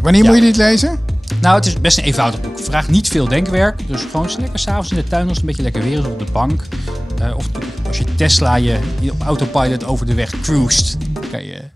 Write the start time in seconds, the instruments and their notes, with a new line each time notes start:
Already playing: analog synth bass A1
0.18 analog synth bass A1, open hi-hat
0.33 synth stab A3 C4 E4 G4 D5, closed hi-hat
0.41 snare
0.56 analog synth bass A1, closed hi-hat
0.64 synth stab A3 C4 E4 G4 D5, open hi-hat
0.78 kick, closed hi-hat
0.86 analog synth bass A1, closed hi-hat
1.09 kick, open hi-hat
1.23 open hi-hat
1.31 analog synth bass A2, snare
1.46 closed hi-hat
1.54 synth stab A3 C4 E4 G4 C5, open hi-hat
1.69 analog synth bass G1, closed hi-hat
1.76 kick, closed hi-hat
1.99 analog synth bass G1, snare, open hi-hat
2.14 synth stab A#3 D4 F4 G4 D5, closed hi-hat
2.21 snare
2.36 analog synth bass G1, closed hi-hat
2.44 synth stab A#3 D4 F4 G4 D5, open hi-hat
2.59 snare
2.66 analog synth bass G1, closed hi-hat
2.89 kick, snare, open hi-hat
3.04 closed hi-hat
3.12 analog synth bass F1, snare
3.26 synth stab A#3 D4 F4 G4 D5, closed hi-hat
3.34 open hi-hat
3.49 analog synth bass F1, closed hi-hat
3.57 kick, closed hi-hat
3.79 analog synth bass F1, snare, open hi-hat
3.94 synth stab A3 D#4 F4 G4 D#5, closed hi-hat
4.02 snare
4.17 analog synth bass F1, closed hi-hat
4.24 synth stab A3 D#4 F4 G4 D#5, open hi-hat
4.39 kick, snare
4.47 analog synth bass F1, closed hi-hat
4.69 kick, open hi-hat
4.84 open hi-hat
4.92 analog synth bass A#1, snare
5.07 closed hi-hat
5.15 open hi-hat
5.29 analog synth bass A#1, snare, closed hi-hat
5.37 kick, closed hi-hat
5.60 analog synth bass A#1, snare, open hi-hat
5.75 synth stab A#3 D4 F4 A4 C5, closed hi-hat
5.82 snare
5.97 analog synth bass A#1, closed hi-hat
6.05 synth stab A#3 D4 F4 A4 C5, open hi-hat
6.20 snare
6.27 analog synth bass A#1, closed hi-hat
6.50 kick, snare, open hi-hat
6.65 closed hi-hat
6.73 analog synth bass F1, snare
6.87 synth stab A#3 D4 F4 A4 C5, closed hi-hat
6.95 open hi-hat
7.10 analog synth bass A1, closed hi-hat
7.18 kick, closed hi-hat
7.40 analog synth bass A1, snare, open hi-hat
7.55 synth stab A3 C4 E4 G4 D5, closed hi-hat
7.63 snare
7.78 analog synth bass A1, closed hi-hat
7.85 synth stab A3 C4 E4 G4 D5, open hi-hat
8.00 kick, snare
8.08 analog synth bass E2, snare, closed hi-hat
8.23 snare
8.30 kick, open hi-hat
8.38 snare
8.45 open hi-hat
8.53 analog synth bass A1, snare
8.68 snare, closed hi-hat
8.76 synth stab A3 C4 E4 G4 C5, open hi-hat
8.83 snare
8.90 analog synth bass G1, closed hi-hat
8.98 kick, closed hi-hat, crash
9.13 high conga
9.21 analog synth bass G1, snare, open hi-hat
9.36 synth stab A#3 D4 F4 G4 D5, closed hi-hat
9.43 snare
9.58 analog synth bass G1, closed hi-hat
9.66 synth stab A#3 D4 F4 G4 D5, open hi-hat
9.81 snare
9.88 analog synth bass G1, closed hi-hat
10.11 kick, snare, open hi-hat
10.26 closed hi-hat
10.33 analog synth bass F1, snare
10.48 synth stab A#3 D4 F4 G4 D5, closed hi-hat, high conga
10.56 open hi-hat
10.71 analog synth bass F1, closed hi-hat
10.79 kick, closed hi-hat
10.94 high conga
11.01 analog synth bass F1, snare, open hi-hat
11.16 synth stab A3 D#4 F4 G4 D#5, closed hi-hat
11.24 snare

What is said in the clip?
Wanneer Ja. moet je dit lezen? Nou, het is best een eenvoudig boek. Vraagt niet veel denkwerk. Dus gewoon lekker s'avonds in de tuin als het een beetje lekker weer is of op de bank. Eh, of natuurlijk als je Tesla je op autopilot over de weg cruist, kan je